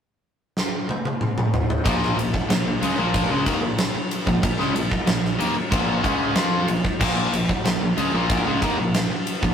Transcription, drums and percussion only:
0.57 snare medium
0.89 high tom medium
1.05 high tom medium
1.21 mid tom medium
1.38 mid tom loud
1.54 floor tom loud
1.70 floor tom loud
1.86 kick loud
1.86 ride loud
2.03 snare soft
2.19 ride medium
2.34 kick medium
2.50 snare loud
2.50 ride loud
2.83 ride medium
3.14 kick loud
3.14 ride loud
3.46 kick medium
3.46 ride medium
3.78 snare loud
3.78 ride loud
4.11 ride medium
4.27 kick medium
4.43 kick loud
4.43 ride loud
4.60 snare soft
4.76 ride medium
4.92 kick medium
5.07 snare loud
5.07 ride medium
5.25 snare soft
5.40 ride medium
5.72 kick loud
5.72 ride medium
6.04 kick medium
6.04 ride medium
6.35 snare loud
6.35 ride medium
6.68 ride medium
6.85 kick medium
7.01 kick loud
7.01 crash loud
7.33 ride medium
7.49 kick medium
7.65 snare loud
7.65 ride loud
7.98 ride medium
8.30 kick loud
8.30 ride loud
8.62 kick medium
8.62 ride medium
8.94 snare loud
8.94 ride loud
9.27 ride medium
9.43 kick medium

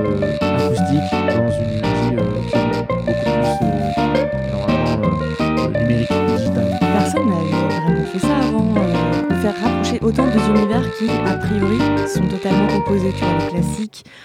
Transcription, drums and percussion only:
0.05 high conga soft
0.05 long guiro medium
0.41 high conga medium
0.41 short guiro medium
0.59 short guiro medium
0.76 high conga soft
0.76 low conga medium
0.76 long guiro medium
1.12 high conga medium
1.12 short guiro medium
1.30 short guiro medium
1.48 high conga soft
1.48 long guiro medium
1.84 high conga medium
1.84 short guiro medium
2.02 short guiro medium
2.19 high conga soft
2.19 low conga medium
2.19 long guiro medium
2.55 high conga medium
2.55 short guiro medium
2.73 short guiro medium
2.90 high conga soft
2.90 low conga medium
2.90 long guiro medium
3.26 high conga medium
3.26 short guiro medium
3.44 short guiro medium
3.61 high conga soft
3.61 low conga medium
3.61 long guiro medium
3.97 high conga medium
3.97 short guiro medium
4.15 short guiro medium
4.32 high conga soft
4.32 long guiro medium
4.68 high conga medium
4.68 short guiro medium
4.86 short guiro medium
5.04 high conga soft
5.04 low conga medium
5.04 long guiro medium
5.39 high conga loud
5.39 short guiro medium
5.57 short guiro medium
5.74 high conga soft
5.74 long guiro medium
6.10 high conga medium
6.10 short guiro medium
6.28 high conga medium
6.28 short guiro medium
6.46 high conga loud
6.46 long guiro medium
6.64 high conga medium
6.81 low conga medium
6.81 short guiro medium
6.99 low conga medium
6.99 short guiro medium
7.17 long guiro medium
7.52 high conga medium
7.52 short guiro medium
7.70 short guiro medium
7.87 high conga soft
7.87 low conga medium
7.87 long guiro medium
8.23 high conga loud
8.23 short guiro medium
8.41 short guiro medium
8.59 high conga soft
8.59 low conga medium
8.59 long guiro medium
8.94 high conga medium
8.94 short guiro medium
9.12 short guiro medium
9.30 high conga soft
9.30 low conga medium
9.30 long guiro medium
9.65 high conga medium
9.65 short guiro medium
9.84 short guiro medium
10.01 high conga soft
10.01 long guiro medium
10.37 high conga medium
10.37 short guiro medium
10.55 short guiro medium
10.72 high conga soft
10.72 low conga medium
10.72 long guiro medium
11.08 high conga medium
11.08 short guiro medium
11.26 short guiro medium
11.44 high conga soft
11.44 low conga medium
11.44 long guiro medium
11.79 high conga medium
11.79 short guiro medium
11.97 short guiro medium
12.15 high conga soft
12.15 low conga medium
12.15 long guiro medium
12.51 high conga medium
12.51 low conga medium
12.51 short guiro medium
12.69 short guiro medium
12.86 high conga soft
12.86 long guiro medium
13.21 high conga medium
13.21 short guiro medium
13.39 short guiro medium
13.57 high conga soft
13.57 low conga medium
13.57 long guiro medium

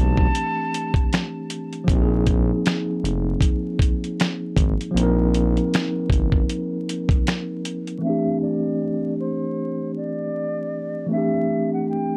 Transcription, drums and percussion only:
0.17 kick medium
0.35 closed hi-hat medium
0.74 closed hi-hat medium
0.94 kick loud
0.94 closed hi-hat soft
1.13 finger snap medium
1.13 snare loud
1.13 closed hi-hat medium
1.50 closed hi-hat medium
1.73 closed hi-hat soft
1.88 kick loud
1.88 closed hi-hat medium
2.27 kick medium
2.27 closed hi-hat medium
2.66 finger snap loud
2.66 snare loud
2.66 closed hi-hat medium
3.05 closed hi-hat medium
3.41 kick medium
3.41 closed hi-hat medium
3.79 kick medium
3.79 closed hi-hat medium
4.04 closed hi-hat soft
4.20 finger snap medium
4.20 snare loud
4.20 closed hi-hat medium
4.57 kick medium
4.57 closed hi-hat medium
4.81 closed hi-hat soft
4.97 closed hi-hat medium
5.34 closed hi-hat medium
5.57 closed hi-hat soft
5.74 finger snap loud
5.74 snare loud
5.74 closed hi-hat medium
6.10 kick loud
6.10 closed hi-hat medium
6.32 kick medium
6.49 closed hi-hat medium
6.89 closed hi-hat medium
7.09 kick loud
7.09 closed hi-hat soft
7.27 finger snap medium
7.27 snare medium
7.27 closed hi-hat medium
7.65 closed hi-hat medium
7.87 closed hi-hat soft

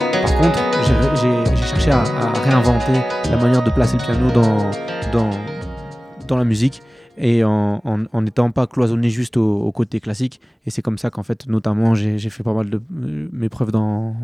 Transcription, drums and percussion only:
0.27 kick medium
0.27 shaker medium
0.43 shaker soft
0.57 shaker soft
0.86 kick loud
0.86 darbuka ka medium
0.86 shaker medium
1.02 darbuka dum medium
1.02 shaker soft
1.16 shaker soft
1.32 darbuka ka soft
1.46 kick loud
1.46 shaker medium
1.62 shaker soft
1.75 kick loud
1.75 darbuka tek medium
1.75 shaker soft
1.91 darbuka ka medium
2.04 darbuka tek soft
2.04 darbuka dum loud
2.04 shaker medium
2.21 shaker soft
2.35 shaker soft
2.65 kick medium
2.65 darbuka ka soft
2.65 shaker medium
2.81 shaker soft
2.95 shaker soft
3.24 shaker medium
3.40 shaker soft
3.54 shaker soft
3.70 kick loud
3.83 darbuka tek soft
3.83 shaker medium
3.99 darbuka dum medium
3.99 shaker soft
4.13 kick loud
4.13 darbuka tek medium
4.13 shaker soft
4.29 darbuka ka soft
4.42 darbuka dum loud
4.42 shaker medium
4.59 shaker soft
4.73 shaker soft
5.02 kick medium
5.02 shaker medium
5.18 shaker soft
5.32 shaker soft
5.60 kick loud
5.60 darbuka ka medium
5.60 shaker medium
5.77 darbuka dum medium
5.77 shaker soft
5.92 shaker soft
6.07 darbuka ka soft
6.21 kick loud
6.21 shaker medium
6.37 shaker soft
6.50 kick loud
6.50 darbuka tek medium
6.50 shaker soft
6.67 darbuka ka soft
6.67 shaker soft
6.80 darbuka tek soft
6.80 darbuka dum medium
6.80 shaker medium
6.96 shaker soft
7.10 shaker soft
7.40 kick medium
7.40 darbuka ka soft
7.40 shaker medium
7.56 shaker soft
7.70 shaker soft
7.99 darbuka tek medium
7.99 shaker medium
8.15 shaker soft
8.29 shaker soft
8.45 kick loud
8.58 darbuka tek soft
8.58 shaker medium
8.74 darbuka dum medium
8.74 shaker soft

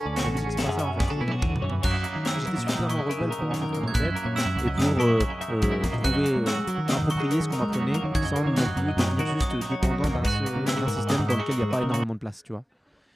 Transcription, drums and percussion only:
0.16 snare medium
0.16 closed hi-hat medium
0.37 closed hi-hat medium
0.57 snare loud
0.57 closed hi-hat medium
0.79 closed hi-hat medium
1.00 kick loud
1.00 snare soft
1.28 high tom medium
1.42 kick medium
1.42 mid tom medium
1.56 mid tom medium
1.70 floor tom medium
1.83 kick medium
1.83 crash medium
2.04 closed hi-hat soft
2.25 snare medium
2.25 closed hi-hat medium
2.47 closed hi-hat soft
2.68 snare medium
2.68 closed hi-hat medium
2.90 closed hi-hat medium
3.11 closed hi-hat medium
3.32 closed hi-hat medium
3.54 snare soft
3.54 closed hi-hat medium
3.74 closed hi-hat soft
3.95 kick medium
3.95 closed hi-hat medium
4.16 closed hi-hat medium
4.37 snare medium
4.37 closed hi-hat medium
4.59 closed hi-hat soft
4.79 snare medium
4.79 closed hi-hat medium
5.01 closed hi-hat soft
5.20 kick medium
5.20 closed hi-hat medium
5.41 closed hi-hat medium
5.62 kick medium
5.62 closed hi-hat medium
5.84 kick medium
5.84 snare soft
5.84 closed hi-hat medium
6.04 kick medium
6.04 closed hi-hat medium
6.26 closed hi-hat medium
6.46 snare medium
6.46 closed hi-hat medium
6.67 closed hi-hat medium
6.88 snare loud
6.88 closed hi-hat medium
7.10 closed hi-hat medium
7.31 closed hi-hat medium
7.52 snare soft
7.52 closed hi-hat medium
7.73 closed hi-hat medium
7.94 closed hi-hat medium
8.15 kick medium
8.15 closed hi-hat medium
8.36 closed hi-hat medium
8.56 snare medium
8.56 closed hi-hat medium
8.77 closed hi-hat soft
8.98 snare loud
8.98 closed hi-hat medium
9.19 closed hi-hat soft
9.40 kick medium
9.40 snare soft
9.40 closed hi-hat medium
9.61 snare soft
9.61 closed hi-hat medium
9.83 kick loud
9.83 closed hi-hat medium
10.04 kick medium
10.04 snare soft
10.04 closed hi-hat soft
10.25 kick medium
10.25 closed hi-hat medium
10.46 closed hi-hat medium
10.67 snare loud
10.67 closed hi-hat medium
10.88 closed hi-hat medium
11.09 snare medium
11.09 closed hi-hat medium
11.30 closed hi-hat medium
11.51 closed hi-hat medium
11.73 closed hi-hat medium
11.94 closed hi-hat medium

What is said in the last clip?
mais la musique c'est pas ça en fait. J'étais suffisamment rebelle pour en faire qu'à ma tête et pour euh, euh, trouver, euh, m'approprier ce qu'on m'apprenait sans non plus devenir juste dépendant d'un système dans lequel il n'y a pas énormément de place, tu vois.